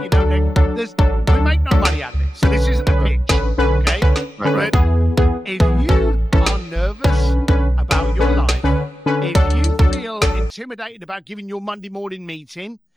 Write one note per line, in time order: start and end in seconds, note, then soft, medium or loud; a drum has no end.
0.12 0.48 D2 loud
0.12 0.52 F#3 medium
0.12 0.53 D4 medium
0.12 0.53 A4 loud
0.12 kick loud
0.56 0.67 D2 loud
0.56 0.75 F#3 medium
0.56 0.75 D4 medium
0.56 0.75 A4 medium
0.56 kick loud
0.98 1.22 A1 medium
0.98 1.19 F#3 medium
0.98 1.19 D4 medium
0.98 1.19 A4 medium
0.98 kick medium
1.27 1.63 D2 loud
1.27 1.47 F#3 medium
1.27 1.48 D4 medium
1.27 1.48 A4 loud
1.27 kick medium
1.71 1.95 D2 medium
1.71 1.90 F#3 medium
1.71 1.91 D4 medium
1.71 1.91 A4 medium
1.71 kick medium
1.71 cross-stick medium
1.85 snare loud
2.14 2.26 C#2 medium
2.42 2.78 B1 loud
2.42 2.83 D3 medium
2.42 2.83 C#4 medium
2.42 2.83 B4 loud
2.42 kick loud
2.87 3.21 B1 loud
2.87 3.06 D3 medium
2.87 3.06 C#4 medium
2.87 3.06 B4 medium
2.87 kick loud
3.29 3.53 A1 medium
3.29 3.49 D3 medium
3.29 3.50 C#4 medium
3.29 3.50 B4 medium
3.29 kick medium
3.29 snare loud
3.58 3.94 B1 loud
3.58 3.78 D3 medium
3.58 3.78 C#4 medium
3.58 3.78 B4 loud
3.87 snare loud
4.02 4.13 C#2 medium
4.02 4.21 D3 medium
4.02 4.21 C#4 medium
4.02 4.21 B4 medium
4.02 kick medium
4.02 cross-stick medium
4.16 snare medium
4.45 4.65 D3 medium
4.45 4.65 C#4 medium
4.45 4.65 B4 medium
4.73 5.09 E2 loud
4.73 5.14 E3 medium
4.73 5.14 B3 medium
4.73 5.14 G#4 loud
4.73 kick loud
5.17 5.29 E2 medium
5.17 5.37 E3 medium
5.17 5.37 B3 medium
5.17 5.37 G#4 medium
5.17 kick loud
5.60 5.83 B1 loud
5.60 5.80 E3 medium
5.60 5.80 B3 medium
5.60 5.80 G#4 medium
5.60 kick medium
5.89 6.25 A1 loud
5.89 6.09 E3 medium
5.89 6.09 C#4 medium
5.89 6.09 A4 loud
5.89 kick medium
6.33 6.56 A1 medium
6.33 6.52 E3 medium
6.33 6.52 C#4 medium
6.33 6.52 A4 medium
6.33 kick medium
6.33 cross-stick medium
6.46 snare loud
6.75 6.88 G#1 medium
7.04 7.40 B1 loud
7.04 7.45 D3 loud
7.04 7.45 C#4 medium
7.04 7.45 B4 loud
7.04 kick loud
7.48 7.83 B1 loud
7.48 7.67 D3 medium
7.48 7.68 C#4 medium
7.48 7.68 B4 medium
7.48 kick medium
7.91 8.21 A1 medium
7.91 8.11 D3 medium
7.91 8.11 C#4 medium
7.91 8.11 B4 medium
7.91 kick medium
7.91 snare loud
8.19 8.55 B1 loud
8.19 8.40 D3 medium
8.19 8.40 C#4 medium
8.19 8.40 B4 loud
8.49 snare loud
8.64 8.75 C#2 medium
8.64 8.83 D3 medium
8.64 8.83 C#4 medium
8.64 8.83 B4 medium
9.06 9.26 D3 medium
9.06 9.26 C#4 medium
9.06 9.27 B4 medium
9.35 9.71 D2 loud
9.35 9.75 F#3 medium
9.35 9.76 D4 medium
9.35 9.76 A4 loud
9.35 kick loud
9.35 closed hi-hat medium
9.50 closed hi-hat medium
9.64 closed hi-hat medium
9.79 9.90 D2 loud
9.79 9.98 F#3 medium
9.79 9.98 D4 medium
9.79 9.98 A4 medium
9.79 kick loud
9.93 closed hi-hat medium
10.21 10.45 A1 medium
10.21 10.42 F#3 medium
10.21 10.42 D4 medium
10.21 10.42 A4 medium
10.21 kick medium
10.21 snare loud
10.21 closed hi-hat medium